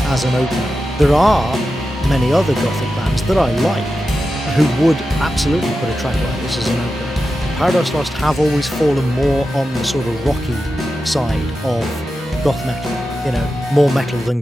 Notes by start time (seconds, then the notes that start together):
Already playing: C5
0.00 C2 C3 G3 C4 D#4 G4 G5, kick, crash
0.24 C2 C3 G3 C4 D#4, snare
0.38 F5
0.49 C2 C3 G3 C4 D#4 G5, snare, open hi-hat
0.75 C3 G3 C4 D#4
1.01 C2 C3 G3 C4 D#4, kick, open hi-hat
1.26 F2 C3 G3 C4 D#4 G5, kick
1.52 C3 G3 C4 D#4 A#5, snare, open hi-hat
1.77 C2 C3 G3 C4 D#4
2.03 G#1 G#2 D#3 G#3 B3 D#4 G#4 B4 D#5 B5, kick, open hi-hat
2.29 G#1 G#2 D#3 G#3 B3 D#4, snare
2.41 A#5
2.54 G#1 G#2 D#3 G#3 B3 D#4 B5, snare, open hi-hat
2.80 G#2 D#3 G#3 B3 D#4
3.05 G#1 G#2 D#3 G#3 B3 D#4, kick, open hi-hat
3.32 C#2 G#2 D#3 G#3 B3 D#4 D#5, kick
3.56 G#2 D#3 G#3 B3 D#4 F5, snare, open hi-hat
3.82 G#1 G#2 D#3 G#3 B3 D#4, snare
4.07 C#2 C#3 G#3 C#4 F4 C#5 G5, kick, crash
4.33 C#2 C#3 G#3 C#4 F4
4.47 F5
4.58 C#2 C#3 G#3 C#4 F4 G5, snare, open hi-hat
4.85 C#3 G#3 C#4 F4
4.89 F4
5.10 C#2 C#3 G#3 C#4 F4 G5, kick, open hi-hat
5.35 F2 C#3 G#3 C#4 F4 G5, kick
5.62 C#3 G#3 C#4 F4 F5, snare, open hi-hat
5.87 C#2 C#3 G#3 C#4 F4 C5, snare
6.12 C2 C3 G3 C4 D#4 G4 C5 G5, kick, open hi-hat
6.38 C2 C3 G3 C4 D#4, snare
6.63 C2 C3 G3 C4 D#4, snare, open hi-hat
6.89 C3 G3 C4 D#4
7.15 C2 C3 G3 C4 D#4, kick, open hi-hat
7.41 F2 C3 G3 C4 D#4, kick
7.66 C3 G3 C4 D#4, snare, open hi-hat
7.91 C2 C3 G3 C4 D#4, snare
7.95 D#4
8.18 C2 C3 G3 C4, kick, crash
8.43 C3 G3 C4 G4, open hi-hat
8.69 C2 C3 G3 C4 D#4, snare, open hi-hat
8.95 C2 C3 D#3 G3 C4 A#4, open hi-hat
9.10 C5
9.22 C2 C3 G3 C4, kick, open hi-hat
9.46 C2 C3 G3 C4 D#4, open hi-hat
9.73 C2 C3 G3 C4, snare, open hi-hat
9.89 snare
9.98 C2 C3 D#3 G3 C4, open hi-hat
10.11 A#4
10.24 D#2 D#3 A#3 D#4, kick, open hi-hat
10.51 D#3 A#3 D#4 F#4, open hi-hat
10.65 kick
10.77 D#2 D#3 A#3 D#4, snare, open hi-hat
11.02 D#3 A#3 D#4, open hi-hat
11.28 D#2 D#3 A#3 D#4, kick, open hi-hat
11.54 G#2 D#3 A#3 D#4, open hi-hat
11.80 D#2 D#3 A#3 D#4 A#4, snare, open hi-hat
11.94 D#4
12.05 D#2 D#3 A#3 D#4 A#4, open hi-hat
12.19 B4
12.32 B1 B2 F#3 B3 D#5, kick, open hi-hat
12.47 F5
12.58 B2 F#3 B3 F#4, open hi-hat
12.83 B1 B2 F#3 B3 D#4 F#5, snare, open hi-hat
13.09 B1 B2 F#3 B3, open hi-hat
13.36 B1 B2 F#3 B3, kick, open hi-hat
13.61 B1 B2 F#3 B3 D#4, open hi-hat
13.86 B1 B2 F#3 B3, snare, open hi-hat
14.11 B1 B2 F#3, open hi-hat
14.15 B3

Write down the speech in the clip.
as an opener. There are many other gothic bands that I like who would absolutely put a track like this as an opener, but Paradise Lost have always fallen more on the sort of rocky side of goth metal. You know, more metal than